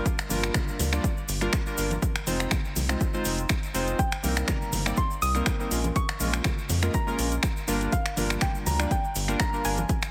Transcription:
0.06 kick, closed hi-hat, shaker
0.19 finger snap, closed hi-hat, shaker
0.29 G1 G3 A#3 D4 F4 A#4, open hi-hat, high conga, shaker
0.43 finger snap, closed hi-hat, shaker
0.54 finger snap, kick, closed hi-hat, low conga, shaker
0.68 shaker
0.79 D2, open hi-hat, high conga, low conga, shaker
0.92 G3 A#3 D4 F4 D5, finger snap, closed hi-hat, shaker
1.04 kick, closed hi-hat, shaker
1.17 shaker
1.29 G1, open hi-hat, shaker
1.41 G3 A#3 D4 F4 A#4, finger snap, closed hi-hat, shaker
1.53 finger snap, kick, closed hi-hat, shaker
1.66 G3 A#3 D4 F4 A#4, shaker
1.77 G1 G3 A#3 D4 F4 A#4, open hi-hat, shaker
1.90 closed hi-hat, high conga, shaker
2.02 kick, closed hi-hat, shaker
2.16 finger snap, closed hi-hat, shaker
2.27 F1 G#3 C4 D#4 F4 C5, open hi-hat, high conga, shaker
2.40 finger snap, closed hi-hat, shaker
2.51 finger snap, kick, closed hi-hat, low conga, shaker
2.65 shaker
2.76 C2, open hi-hat, high conga, low conga, shaker
2.89 G#3 C4 D#4 F4 C5, finger snap, shaker
3.01 kick, closed hi-hat, shaker
3.13 G#3 C4 D#4 F4 C5, shaker
3.25 F1, open hi-hat, shaker
3.39 closed hi-hat, shaker
3.49 finger snap, kick, closed hi-hat, shaker
3.63 closed hi-hat, shaker
3.74 F1 G#3 C4 D#4 F4 C5, open hi-hat, shaker
3.88 closed hi-hat, shaker
3.99 G5, kick, closed hi-hat, shaker
4.12 finger snap, closed hi-hat, shaker
4.23 C2 G3 A#3 C4 D#4 A#4, open hi-hat, high conga, shaker
4.36 finger snap, closed hi-hat, shaker
4.48 A#5, finger snap, kick, closed hi-hat, low conga, shaker
4.62 shaker
4.72 G1, open hi-hat, high conga, low conga, shaker
4.86 G3 A#3 C4 D#4 D5, finger snap, shaker
4.97 C6, kick, closed hi-hat, shaker
5.11 shaker
5.22 C2 D#6, open hi-hat, shaker
5.35 G3 A#3 C4 D#4 A#4, finger snap, closed hi-hat, shaker
5.46 finger snap, kick, closed hi-hat, shaker
5.59 G3 A#3 C4 D#4 A#4, shaker
5.71 A#1 G#3 A#3 C#4 F4 A#4, open hi-hat, shaker
5.84 closed hi-hat, high conga, shaker
5.96 C#6, kick, closed hi-hat, shaker
6.09 finger snap, closed hi-hat, shaker
6.20 A#1 G#3 A#3 C#4 F4 A#4, open hi-hat, high conga, shaker
6.33 finger snap, closed hi-hat, shaker
6.44 finger snap, kick, closed hi-hat, low conga, shaker
6.58 shaker
6.69 F2, open hi-hat, high conga, low conga, shaker
6.82 G#3 A#3 C#4 F4 A#4, finger snap, closed hi-hat, shaker
6.94 A#5, kick, closed hi-hat, shaker
7.07 G#3 A#3 C#4 F4 A#4, shaker
7.19 A#1, open hi-hat, shaker
7.32 closed hi-hat, shaker
7.43 finger snap, kick, closed hi-hat, shaker
7.57 shaker
7.67 G1 G3 A#3 D4 F4 A#4, open hi-hat, shaker
7.81 closed hi-hat, shaker
7.92 F5, kick, closed hi-hat, shaker
8.06 finger snap, closed hi-hat, shaker
8.16 G1 G3 A#3 D4 F4 A#4, open hi-hat, high conga, shaker
8.30 finger snap, shaker
8.41 G5, finger snap, kick, closed hi-hat, low conga, shaker
8.55 shaker
8.66 D2 A#5, open hi-hat, high conga, low conga, shaker
8.79 G3 A#3 D4 F4 D5, finger snap, closed hi-hat, shaker
8.91 G5, kick, closed hi-hat, shaker
9.04 shaker
9.15 G1, open hi-hat, shaker
9.28 G3 A#3 D4 F4 A#4, finger snap, closed hi-hat, shaker
9.40 A#5, finger snap, kick, closed hi-hat, shaker
9.53 G3 A#3 D4 F4 A#4, shaker
9.64 G1 G3 A#3 D4 F4 A#4 G#5, open hi-hat, shaker
9.77 closed hi-hat, high conga, shaker
9.89 kick, closed hi-hat, shaker
10.02 finger snap, closed hi-hat, shaker

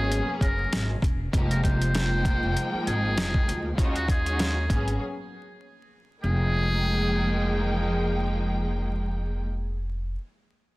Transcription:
Already playing: G#1 F#3 A#3 B3 C#4 G#4
0.12 closed hi-hat
0.29 muted upright bass stroke
0.41 F#1 A#4, kick, closed hi-hat
0.73 G#1, snare, closed hi-hat
1.02 E1, kick, closed hi-hat
1.33 F1 F3 G#3 A#3 D#4 G4, kick, closed hi-hat
1.50 A#4, closed hi-hat
1.63 C5, kick, closed hi-hat
1.82 closed hi-hat
1.95 F3 G#3 A#3 D#4 G5, snare, closed hi-hat
2.25 kick, closed hi-hat
2.43 F1
2.57 closed hi-hat
2.74 muted upright bass stroke
2.87 G#1 G#4, closed hi-hat
3.17 F1, snare, closed hi-hat
3.34 kick
3.48 D2, closed hi-hat
3.76 D#2 G#3 C#4 D#4 F4 F#4, kick, closed hi-hat
3.95 F#4, closed hi-hat
4.08 G#4, kick, closed hi-hat
4.24 G#3 C#4 D#4 F4 F#4, closed hi-hat
4.39 snare, closed hi-hat
4.68 G#1 F#3 A#3 B3 C#4 G#4, kick, closed hi-hat
4.88 closed hi-hat
6.22 F1 F3 G#3 A#3 D#4 G#4 G5

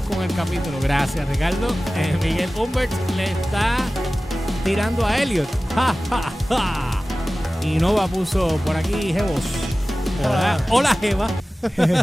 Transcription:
Already playing: C#2 F#3 C#4 G#4 A4
0.03 closed hi-hat
0.12 F#2 F#3 C#4 F#4, snare, closed hi-hat, ride
0.21 snare
0.29 snare, closed hi-hat, ride
0.47 open hi-hat, ride
0.56 F#3 C#4 F#4, closed hi-hat
0.64 closed hi-hat, open hi-hat
0.73 snare
0.82 F#1, kick, closed hi-hat, ride
0.99 F#1, snare, closed hi-hat, ride
1.08 snare, closed hi-hat
1.17 closed hi-hat, ride
1.34 F#1, kick, closed hi-hat, ride
1.43 ride
1.52 F#3 C#4 F#4, snare, closed hi-hat, ride
1.60 snare
1.69 snare, closed hi-hat, ride
1.78 snare
1.86 F#2, snare, closed hi-hat, ride
1.95 F#3 C#4 F#4, closed hi-hat
2.04 closed hi-hat, ride
2.21 kick, snare, closed hi-hat, ride
2.30 snare
2.39 snare, closed hi-hat, ride
2.48 kick, snare, closed hi-hat, ride
2.56 closed hi-hat
2.65 ride
2.74 C#2, kick, closed hi-hat, ride
2.82 closed hi-hat
2.91 F#2 F#3 C#4 F#4, snare, closed hi-hat, ride
3.00 snare
3.09 snare, closed hi-hat, ride
3.26 snare, open hi-hat, ride
3.35 F#3 C#4 F#4, closed hi-hat
3.44 C#2, closed hi-hat, open hi-hat
3.52 snare
3.61 F#1, kick, closed hi-hat
3.78 snare, closed hi-hat, ride
3.87 snare, closed hi-hat
3.96 F#3 C#4 F#4, snare, closed hi-hat, ride
4.05 snare, ride
4.13 E1 E3 B3 F#4, kick, closed hi-hat, ride
4.22 ride
4.31 E3 B3 E4, snare, closed hi-hat, ride
4.48 snare, closed hi-hat, ride
4.57 snare
4.66 E2, snare, closed hi-hat, ride
4.74 E3 B3 E4, closed hi-hat
4.83 closed hi-hat, ride
5.00 kick, closed hi-hat, ride
5.09 snare
5.18 snare, closed hi-hat, ride
5.27 kick, closed hi-hat
5.35 snare, closed hi-hat, ride
5.44 snare, ride
5.48 snare, ride
5.53 B1, kick, closed hi-hat, ride
5.62 closed hi-hat
5.70 E2 E3 B3 E4, snare, closed hi-hat, ride
5.79 snare
5.88 snare, closed hi-hat, ride
6.05 open hi-hat, ride
6.14 E3 B3 E4, closed hi-hat
6.23 closed hi-hat, open hi-hat
6.31 snare
6.40 E1, kick, closed hi-hat, ride
6.57 E1, snare, closed hi-hat, ride
6.66 snare, closed hi-hat
6.75 closed hi-hat, ride
6.92 E1, kick, closed hi-hat, ride
7.01 ride
7.10 E3 B3 E4, snare, closed hi-hat, ride
7.19 snare
7.27 snare, closed hi-hat, ride
7.36 snare
7.45 E2, closed hi-hat, ride
7.53 closed hi-hat
7.62 closed hi-hat, ride
7.80 kick, closed hi-hat, ride
7.88 snare
7.97 snare, closed hi-hat, ride
8.06 kick, closed hi-hat
8.14 closed hi-hat, ride
8.23 snare
8.32 B1, kick, closed hi-hat, ride
8.41 closed hi-hat
8.49 E2, snare, closed hi-hat, ride
8.58 snare
8.67 snare, closed hi-hat, ride
8.84 kick, snare, open hi-hat, ride
8.93 E3 B3 E4, snare, closed hi-hat, ride
9.02 closed hi-hat, ride, reverse cymbal
9.10 ride
9.19 E3 B3 E4, kick, closed hi-hat, ride
9.28 closed hi-hat, ride
9.37 E1, snare, closed hi-hat, ride
9.45 snare, closed hi-hat, ride
9.54 E3 B3 E4, snare, closed hi-hat, ride
9.63 snare, ride
9.71 F#1 F#3 C#4 G#4 A4, kick, closed hi-hat, crash, ride
9.80 ride
9.89 F#3 C#4 F#4, snare, closed hi-hat, ride
10.06 snare, closed hi-hat, ride
10.15 snare
10.24 F#2, snare, closed hi-hat, ride
10.32 F#3 C#4 F#4, closed hi-hat
10.41 closed hi-hat, ride
10.59 kick, closed hi-hat, ride
10.67 snare
10.76 snare, closed hi-hat, ride
10.85 kick, closed hi-hat
10.94 snare, closed hi-hat, ride
11.02 snare, ride
11.07 snare, ride
11.11 C#2, kick, closed hi-hat, ride
11.20 closed hi-hat
11.28 F#2 F#3 C#4 F#4, snare, closed hi-hat, ride

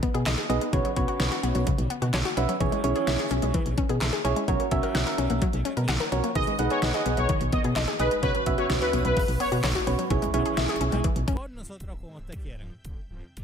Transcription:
0.03 B3, kick, closed hi-hat
0.14 B2 G#4, closed hi-hat
0.26 B1 D#5, snare, clap, closed hi-hat
0.38 G#4, closed hi-hat
0.49 B1 B3 D#4 G#4 B4 D#5, closed hi-hat
0.61 G#3, closed hi-hat
0.73 B1 C#3 C#4 F#4 B4 C#5, kick, closed hi-hat
0.85 F#3, closed hi-hat
0.96 B1 B3 C#4 F#4 B4 C#5, kick, closed hi-hat
1.08 F#4, closed hi-hat
1.20 B1 C#5, snare, closed hi-hat
1.32 F#4, closed hi-hat
1.43 B1 B3, closed hi-hat
1.55 B1 F#3, closed hi-hat
1.67 C#3, kick, closed hi-hat
1.78 B1, closed hi-hat
1.90 B3, closed hi-hat
2.02 B2 F#4, closed hi-hat
2.13 B1 C#5, snare, clap, closed hi-hat
2.25 F#4, closed hi-hat
2.37 B1 B3 C#4 F#4 B4 E5, closed hi-hat
2.49 F#3, closed hi-hat
2.60 B1 E3 C#4 E4 G#4 C#5, kick, closed hi-hat
2.72 G#3, closed hi-hat
2.84 B1 C#4 E4 G#4 C#5, closed hi-hat
2.96 G#4, closed hi-hat
3.07 B1 E5, snare, closed hi-hat
3.19 G#4, closed hi-hat
3.31 B1 C#4, closed hi-hat
3.42 B1 G#3, closed hi-hat
3.54 E3, kick, closed hi-hat
3.66 B1, closed hi-hat
3.78 C#4, kick, closed hi-hat
3.89 B2 G#4, closed hi-hat
4.01 B1 E5, snare, clap, closed hi-hat
4.13 G#4, closed hi-hat
4.25 B1 C#4 E4 G#4 C#5, closed hi-hat
4.36 G#3, closed hi-hat
4.48 B1 F#3 C#4 F#4 A#4 C#5, kick, closed hi-hat
4.60 A#3, closed hi-hat
4.71 B1 C#4 F#4 A#4 E5, kick, closed hi-hat
4.83 A#4, closed hi-hat
4.95 B1 F#5, snare, closed hi-hat
5.07 A#4, closed hi-hat
5.18 B1 C#4, closed hi-hat
5.30 B1 A#3, closed hi-hat
5.42 F#3, kick, closed hi-hat
5.53 B1, closed hi-hat
5.65 C#4, closed hi-hat
5.77 B2 A#4, closed hi-hat
5.88 B1 F#5, snare, clap, closed hi-hat
6.00 A#4, closed hi-hat
6.12 B1 C#4 F#4 A#4 C#5, closed hi-hat
6.24 A#3, closed hi-hat
6.35 B1 D#3 D#4 G#4 B4 D#5, kick, closed hi-hat
6.47 G#3, closed hi-hat
6.59 B1 B3 D#4 G#4 B4 F#5, closed hi-hat
6.70 G#4 C#5, closed hi-hat
6.82 B1 D#5, snare, closed hi-hat
6.94 G#4 D#5, closed hi-hat
7.06 B1 B3, closed hi-hat
7.17 B1 G#3 C#5, closed hi-hat
7.29 D#3, kick, closed hi-hat
7.41 B1, closed hi-hat
7.52 B3 D#5, kick, closed hi-hat
7.64 B2 G#4, closed hi-hat
7.76 B1 D#5, snare, clap, closed hi-hat
7.88 G#4, closed hi-hat
7.99 B1 B3 D#4 G#4 B4 D#5, closed hi-hat
8.11 G#3, closed hi-hat
8.23 B1 C#3 C#4 F#4 B4 C#5, kick, closed hi-hat
8.35 F#3, closed hi-hat
8.46 B1 B3 C#4 F#4 B4 E5, kick, closed hi-hat
8.58 F#4 C#5, closed hi-hat
8.70 B1 C#5, snare, closed hi-hat
8.81 F#4 B4, closed hi-hat
8.93 B1 B3, closed hi-hat
9.05 B1 F#3 B4, closed hi-hat
9.17 C#3, kick, closed hi-hat
9.28 B1, closed hi-hat
9.40 B3 C#5, closed hi-hat
9.52 B2 F#4, closed hi-hat
9.63 B1 C#5, snare, clap, closed hi-hat
9.75 F#4, closed hi-hat
9.87 B1 B3 C#4 F#4 B4 C#5, closed hi-hat
9.99 F#3, closed hi-hat
10.10 B1 E3 C#4 E4 G#4 C#5, kick, closed hi-hat
10.22 G#3, closed hi-hat
10.34 B1 C#4 E4 G#4 C#5, closed hi-hat
10.46 G#4, closed hi-hat
10.57 B1 E5, snare, closed hi-hat
10.69 G#4, closed hi-hat
10.81 B1 C#4, closed hi-hat
10.92 B1 G#3, closed hi-hat
11.04 E3, kick, closed hi-hat
11.16 B1, closed hi-hat
11.28 C#4, kick, closed hi-hat

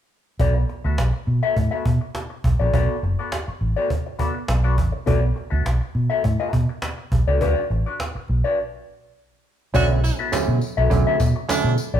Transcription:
0.39 B1 B3 F#4 A4 D5, cajon bass
0.55 muted hollow-body jazz guitar stroke
0.69 muted hollow-body jazz guitar stroke, cajon slap
0.84 D2 B3 F#4 A4 E5
0.98 B1, muted hollow-body jazz guitar stroke, cajon slap
1.13 muted hollow-body jazz guitar stroke
1.27 B2, cajon slap
1.43 B3 F#4 A4 E5
1.56 A2, muted hollow-body jazz guitar stroke, cajon bass
1.71 B3 F#4 A4 E5
1.85 B2, muted hollow-body jazz guitar stroke, cajon bass
2.01 muted hollow-body jazz guitar stroke
2.15 muted hollow-body jazz guitar stroke, cajon slap
2.30 muted hollow-body jazz guitar stroke
2.44 B1, cajon bass
2.59 A#1 B3 F#4 A4 D5
2.74 B1 B3 F#4 A4 D5, cajon bass
3.03 F#1, muted hollow-body jazz guitar stroke, cajon slap
3.19 B3 F#4 A4 D5
3.32 muted hollow-body jazz guitar stroke, cajon slap
3.48 muted fingered electric bass stroke, muted hollow-body jazz guitar stroke
3.61 A1, cajon slap
3.76 B3 F#4 A4 D5
3.90 muted hollow-body jazz guitar stroke, cajon bass
4.06 muted hollow-body jazz guitar stroke
4.19 B3 F#4 A4 D5, cajon bass
4.34 muted hollow-body jazz guitar stroke
4.48 B1, muted hollow-body jazz guitar stroke, cajon slap
4.64 B3 F#4 A4 D5
4.77 A1, muted hollow-body jazz guitar stroke, cajon bass
4.92 muted hollow-body jazz guitar stroke
5.06 B1 B3 F#4 A4 D5, cajon bass
5.21 muted hollow-body jazz guitar stroke
5.35 muted hollow-body jazz guitar stroke, cajon slap
5.50 D2 B3 F#4 A4 E5
5.65 B1, muted hollow-body jazz guitar stroke, cajon slap
5.81 muted hollow-body jazz guitar stroke
5.95 B2, cajon slap
6.10 B3 F#4 A4 E5
6.24 A2, muted hollow-body jazz guitar stroke, cajon bass
6.40 B3 F#4 A4 E5
6.53 B2, muted hollow-body jazz guitar stroke, cajon bass
6.69 muted hollow-body jazz guitar stroke
6.82 muted hollow-body jazz guitar stroke, cajon slap
6.98 muted hollow-body jazz guitar stroke
7.12 B1, cajon bass
7.28 C#2 B3 F#4 A4 D5
7.41 D2 D4 F#4 B4 D5, cajon bass
7.70 A1, muted hollow-body jazz guitar stroke, cajon slap
7.86 D4 F#4 B4 D5
8.00 muted hollow-body jazz guitar stroke, cajon slap
8.15 muted fingered electric bass stroke, muted hollow-body jazz guitar stroke
8.28 B1, cajon slap
8.44 D4 F#4 B4 D5
9.74 B1 D3 F#3 A3 B3 C#4 F#4 A4 D5, cajon bass, tambourine
9.90 muted hollow-body jazz guitar stroke
10.04 E4, muted hollow-body jazz guitar stroke, cajon slap, tambourine
10.19 B3 F#4 A4 E5
10.32 D3 F#3 A3 C#4, muted fingered electric bass stroke, cajon slap, tambourine
10.48 B2, muted hollow-body jazz guitar stroke
10.61 cajon slap, tambourine
10.77 B1 B3 F#4 A4 E5, cajon slap
10.90 B1 D3 F#3 A3 C#4, muted hollow-body jazz guitar stroke, cajon bass, tambourine
11.07 B3 F#4 A4 E5
11.20 B2, muted hollow-body jazz guitar stroke, cajon bass, tambourine
11.36 muted hollow-body jazz guitar stroke
11.49 D3 F#3 A3 C#4 D4, muted hollow-body jazz guitar stroke, cajon slap, tambourine
11.64 B2, muted hollow-body jazz guitar stroke
11.78 tambourine
11.94 A#1 B3 F#4 A4 D5, cajon slap

